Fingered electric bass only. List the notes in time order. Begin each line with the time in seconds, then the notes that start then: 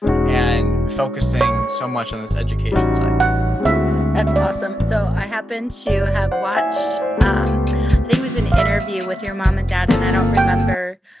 0.07 E1
0.96 muted fingered electric bass stroke
1.21 B1
2.11 muted fingered electric bass stroke
2.31 G#1
2.76 A1
3.65 D2
4.55 muted fingered electric bass stroke
4.80 A1
5.70 muted fingered electric bass stroke
5.89 F#1
7.22 C#2
8.13 muted fingered electric bass stroke
8.38 A1
9.27 muted fingered electric bass stroke
9.47 F1
9.93 G1